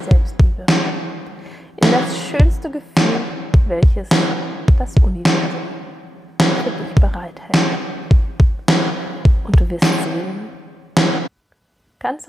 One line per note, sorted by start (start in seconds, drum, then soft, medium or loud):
0.11 kick loud
0.40 kick medium
0.68 snare loud
1.83 snare loud
2.40 kick loud
2.97 snare loud
3.54 kick medium
3.83 kick medium
4.11 snare loud
4.68 kick loud
4.97 kick loud
5.25 snare loud
6.40 snare loud
6.97 kick loud
7.54 snare loud
8.11 kick medium
8.40 kick medium
8.68 snare loud
9.25 kick loud
9.54 kick medium
9.82 snare loud
10.97 snare loud